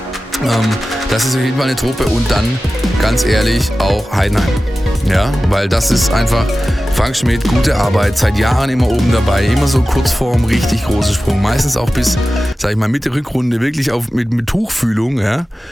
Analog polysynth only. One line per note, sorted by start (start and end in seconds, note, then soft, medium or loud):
0.05 0.13 A#3 medium
0.05 0.13 C#4 medium
0.05 0.13 F4 medium
0.05 0.13 F#4 medium
0.05 0.13 D#5 medium
0.34 0.47 A#3 medium
0.34 0.47 C#4 medium
0.34 0.47 F4 medium
0.34 0.47 F#4 medium
0.34 0.47 A#4 medium
0.53 0.80 A#3 loud
0.53 0.80 C#4 medium
0.53 0.80 F4 medium
0.53 0.80 F#4 medium
0.53 0.80 C#5 loud
0.82 0.90 A#3 medium
0.82 0.90 C#4 medium
0.82 0.90 F4 medium
0.82 0.90 F#4 medium
0.82 0.90 D#5 medium
0.91 1.18 A#3 medium
0.91 1.18 C#4 medium
0.91 1.18 F4 medium
0.91 1.18 F#4 medium
0.91 1.18 C#5 loud
1.21 1.28 A#3 medium
1.21 1.28 C#4 medium
1.21 1.28 F4 medium
1.21 1.28 F#4 medium
1.21 1.28 D#5 medium
1.30 1.48 A#3 medium
1.30 1.48 C#4 medium
1.30 1.48 F4 medium
1.30 1.48 F#4 medium
1.30 1.48 C#5 loud
1.49 1.67 A#3 loud
1.49 1.67 C#4 medium
1.49 1.67 F4 medium
1.49 1.67 F#4 medium
1.49 1.67 C#5 loud
1.68 1.86 A#3 loud
1.68 1.86 C#4 medium
1.68 1.86 F4 medium
1.68 1.86 F#4 medium
1.68 1.86 C#5 loud
1.88 2.05 A#3 medium
1.88 2.05 C#4 medium
1.88 2.05 F4 medium
1.88 2.05 F#4 medium
1.88 2.05 C#5 loud
2.07 2.34 G#3 loud
2.07 2.34 B3 medium
2.07 2.34 D#4 medium
2.07 2.34 F#4 medium
2.07 2.34 B4 loud
2.36 2.44 G#3 medium
2.36 2.44 B3 medium
2.64 2.77 G#3 medium
2.64 2.77 B3 medium
2.64 2.77 D#4 medium
2.64 2.77 F#4 medium
2.64 2.77 A#4 medium
2.94 3.30 G#3 loud
2.94 3.30 B3 medium
2.94 3.30 D#4 medium
2.94 3.30 F#4 medium
2.94 3.30 B4 loud
3.32 3.58 G#3 medium
3.32 3.58 B3 medium
3.32 3.58 D#4 medium
3.32 3.58 F#4 medium
3.32 3.58 C#5 medium
3.61 3.87 G#3 loud
3.61 3.87 B3 medium
3.61 3.87 D#4 medium
3.61 3.87 F#4 medium
3.61 3.87 B4 loud
3.90 3.97 G#3 medium
3.90 3.97 B3 medium
3.90 3.97 D#4 medium
3.90 3.97 F#4 medium
3.90 3.97 C#5 medium
4.18 4.31 G#3 medium
4.18 4.31 B3 medium
4.18 4.31 D#4 medium
4.18 4.31 F#4 medium
4.18 4.31 A#4 loud
4.48 4.84 G#3 loud
4.48 4.84 B3 medium
4.48 4.84 D#4 medium
4.48 4.84 F#4 medium
4.48 4.84 B4 loud
4.86 5.12 G#3 medium
4.86 5.12 B3 medium
4.86 5.12 D#4 medium
4.86 5.12 F#4 medium
4.86 5.12 C#5 loud
5.14 5.41 A#3 medium
5.14 5.41 C#4 medium
5.14 5.41 F4 medium
5.14 5.41 F#4 medium
5.14 5.41 C#5 loud
5.44 5.51 A#3 medium
5.44 5.51 C#4 medium
5.44 5.51 F4 medium
5.44 5.51 F#4 medium
5.44 5.51 D#5 medium
5.72 5.85 A#3 medium
5.72 5.85 C#4 medium
5.72 5.85 F4 medium
5.72 5.85 F#4 medium
5.72 5.85 A#4 medium
6.01 6.37 A#3 loud
6.01 6.37 C#4 medium
6.01 6.37 F4 medium
6.01 6.37 F#4 medium
6.01 6.37 C#5 loud
6.40 6.66 A#3 medium
6.40 6.66 C#4 medium
6.40 6.66 F4 medium
6.40 6.66 F#4 medium
6.40 6.66 D#5 medium
6.68 6.95 A#3 loud
6.68 6.95 C#4 medium
6.68 6.95 F4 medium
6.68 6.95 F#4 medium
6.68 6.95 C#5 loud
6.98 7.05 A#3 medium
6.98 7.05 C#4 medium
6.98 7.05 F#4 medium
6.98 7.05 D#5 medium
7.26 7.39 A#3 medium
7.26 7.39 C#4 medium
7.26 7.39 F4 medium
7.26 7.39 F#4 medium
7.26 7.39 A#4 medium
7.55 7.72 A#3 loud
7.55 7.72 C#4 medium
7.55 7.72 F4 medium
7.55 7.72 F#4 medium
7.55 7.72 C#5 loud
7.74 7.81 A#3 loud
7.74 7.81 C#4 medium
7.74 7.81 F4 medium
7.74 7.81 F#4 medium
7.74 7.81 F5 loud
7.84 7.92 A#3 medium
7.84 7.92 C#4 medium
7.84 7.92 F4 medium
7.84 7.92 F#4 medium
7.84 7.92 A#4 medium
8.03 8.11 B3 medium
8.03 8.11 C#4 medium
8.03 8.11 F4 medium
8.03 8.11 G#4 medium
8.03 8.11 D#5 medium
8.22 8.49 B3 medium
8.22 8.49 C#4 medium
8.22 8.49 F4 medium
8.22 8.49 G#4 medium
8.22 8.49 C#5 loud
8.51 8.59 B3 medium
8.51 8.59 C#4 medium
8.51 8.59 F4 medium
8.51 8.59 G#4 medium
8.51 8.59 D#5 medium
8.80 8.93 B3 medium
8.80 8.93 C#4 medium
8.80 8.93 F4 medium
8.80 8.93 G#4 medium
8.80 8.93 B4 medium
9.09 9.45 B3 medium
9.09 9.45 C#4 medium
9.09 9.45 F4 medium
9.09 9.45 G#4 medium
9.09 9.45 C#5 loud
9.48 9.74 B3 medium
9.48 9.74 C#4 medium
9.48 9.74 F4 medium
9.48 9.74 G#4 medium
9.48 9.74 D#5 loud
9.76 10.03 B3 loud
9.76 10.03 C#4 medium
9.76 10.03 F4 medium
9.76 10.03 C#5 loud
10.05 10.13 B3 medium
10.05 10.13 C#4 medium
10.05 10.13 F4 medium
10.05 10.13 G#4 medium
10.05 10.13 D#5 medium
10.34 10.47 B3 medium
10.34 10.47 C#4 medium
10.34 10.47 F4 medium
10.34 10.47 G#4 medium
10.34 10.47 B4 medium
10.63 10.99 B3 medium
10.63 10.99 C#4 medium
10.63 10.99 F4 medium
10.63 10.99 G#4 medium
10.63 10.99 C#5 loud
11.01 11.28 B3 medium
11.01 11.28 C#4 medium
11.01 11.28 F4 medium
11.01 11.28 G#4 medium
11.01 11.28 D#5 loud
11.30 11.57 B3 loud
11.30 11.57 D#4 medium
11.30 11.57 F#4 medium
11.30 11.57 A#4 medium
11.30 11.57 D#5 loud
11.59 11.67 B3 medium
11.59 11.67 D#4 medium
11.59 11.67 F#4 medium
11.59 11.67 A#4 medium
11.59 11.67 F#5 medium
11.87 12.00 B3 medium
11.87 12.00 D#4 medium
11.87 12.00 F#4 medium
11.87 12.00 A#4 medium
11.87 12.00 C#5 loud
12.17 12.52 B3 medium
12.17 12.52 D#4 medium
12.17 12.52 F#4 medium
12.17 12.52 A#4 medium
12.17 12.52 D#5 loud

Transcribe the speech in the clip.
ähm, das ist auf jeden Fall eine Truppe und dann, ganz ehrlich, auch Heidenheim. Ja, weil das ist einfach Frank Schmidt, gute Arbeit, seit Jahren immer oben dabei, immer so kurz vorm richtig großen Sprung, meistens auch bis, sag ich mal, Mitte Rückrunde wirklich auf, mit, mit Tuchfühlung, ja.